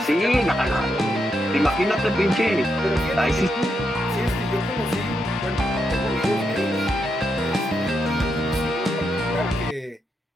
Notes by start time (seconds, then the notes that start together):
0.01 A#2 D3 A#3 D4 F4, open hi-hat
0.18 snare
0.34 C2 C3 E3 G3 C4 E4 G5, kick, open hi-hat
0.50 D#5
0.64 C3 E3 G3 C4 C5, kick, open hi-hat
0.69 E4
0.81 A#4
0.98 A2 C3 E3 G3 C4 G5, snare, open hi-hat
1.02 E4
1.15 D#5
1.32 G2 C3 E3 G3 C4 E4 C5, open hi-hat
1.48 A#4
1.65 C3 E3 G3 C4 E4 G5, kick, open hi-hat
1.81 D#5
1.98 C2 C3 E3 G3 C4 E4 C5, open hi-hat
2.14 E2 A#4
2.30 C3 E3 G3 C4 E4 G5, snare, open hi-hat
2.46 G2 D#5
2.62 D#2 D#3 A#3 D#4 G4 C5, open hi-hat
2.79 A#4
2.95 D#3 A#3 D#4 G4 A#4, kick, open hi-hat
3.13 D#2
3.28 D#3 A#3 D#4 G4, kick, open hi-hat
3.62 D#3 A#3 D#4 G4, snare, open hi-hat
3.79 C2
3.94 A#1 A#2 D3 A#3 D4 F4, open hi-hat
4.12 snare
4.27 A#2 D3 A#3 D4 F4, kick, open hi-hat
4.60 A#2 D3 A#3 D4 F4, open hi-hat
4.77 D2
4.92 G1 A#2 D3 A#3 D4 F4, snare, open hi-hat
5.10 A1
5.25 A#1 A#2 D3 A#3 D4 F4, open hi-hat
5.42 C2, snare
5.58 C2 C3 E3 G3 C4 E4 G4 G5, kick, open hi-hat, tambourine
5.74 D#5, tambourine
5.90 C3 E3 G3 C4 E4 G4 C5, kick, open hi-hat, tambourine
6.08 A#4, tambourine
6.23 A2 C3 E3 G3 C4 E4 G4 G5, snare, open hi-hat, tambourine
6.40 D#5, tambourine
6.54 G2 C3 E3 G3 C4 E4 G4 C5, open hi-hat, tambourine
6.72 A#4, snare, tambourine
6.87 C3 E3 G3 C4 E4 G5, kick, open hi-hat, tambourine
6.91 G4
7.03 D#5, tambourine
7.20 C2 C3 E3 G3 C4 E4 C5, open hi-hat, tambourine
7.38 E2 A#4, tambourine
7.52 C3 E3 G3 C4 E4 G5, snare, open hi-hat, tambourine
7.57 G4
7.71 G2 D#5
7.86 D#2 D#3 A#3 D#4 G4 C5, open hi-hat, tambourine
8.05 A#4, snare
8.19 D#3 G3 A#3 D#4 G4 A#4, kick, open hi-hat, tambourine
8.36 D#2, tambourine
8.53 D#3 A#3 D#4 G4, kick, open hi-hat, tambourine
8.69 tambourine
8.85 D#3 G3 A#3 D#4 G4, snare, open hi-hat, tambourine
9.01 F2, tambourine
9.17 A#1 A#2 D3 A#3 D4 F4 A#4, open hi-hat, tambourine
9.22 F3
9.34 tambourine
9.49 A#2 D3 F3 A#3 D4 F4 A#4, kick, open hi-hat, tambourine
9.66 tambourine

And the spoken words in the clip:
Sí, no, no. Imagínate, pinche. Pero fíjate Ahí que sí. sí, sí, este, yo conocí un, bueno, tengo amigos gays, este, y conocí uno en particular que,